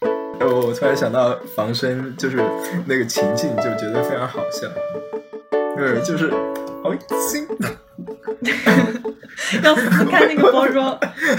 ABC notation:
X:1
M:4/4
L:1/16
Q:1/4=76
K:Amix
V:1 name="Upright piano"
B2 B12 z2 | z2 e4 d2 d6 d2 | c12 z4 |]
V:2 name="Ukulele"
[CEAB]3 [CB] [CEAB] [CB] [CB] [CB]2 [CB] [CB] [CB] [CEAB]2 [CB]2 | [DFAd]3 [DA] [DFAd] [DA] [DA] [DA]2 [DA] [DA] [DA] [DFAd]2 [DA]2 | [CEAB]3 [CA] [CEAB] [CA] [CA] [CA]2 [CA] [CA] [CA] [CEAB] [CA] [CA]2 |]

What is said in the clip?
我我突然想到防身，就是那个情境，就觉得非常好笑。嗯，就是好心。要撕开那个包装，